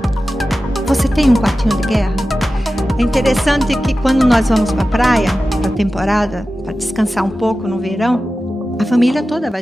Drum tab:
HH |x-oxx-oxx-oxx-ox|x-oxx-oxx-oxx-ox|x-oxx-oxx-oxx-ox|----------------|
CP |----x-------x---|----x-------x---|----x-------x---|----x-------x---|
BD |o---o---o---o---|o---o---o---o---|o---o---o---o---|----------------|

HH |----------------|
CP |----x-------x---|
BD |----------------|